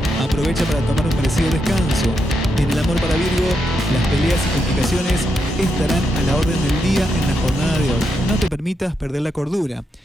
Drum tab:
CC |x---x---x---x---|x---x---x-------|x-x-x-x-x-x-x-x-|x-x-x-x-x-x-x-x-|
SD |----o-------o---|----o-------o---|----o-------o---|----o-------o---|
T1 |----------------|-------------o--|----------------|----------------|
T2 |----------------|--------------o-|----------------|----------------|
FT |----------------|---------------o|----------------|----------------|
BD |o-oo-o-ooooo-ooo|oooo-ooo-oo-----|o-----o-o-------|o-o-----o------o|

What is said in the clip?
Aprovecha para tomar un merecido descanso. En el amor para Virgo, las peleas y complicaciones estarán a la orden del día en la jornada de hoy. No te permitas perder la cordura.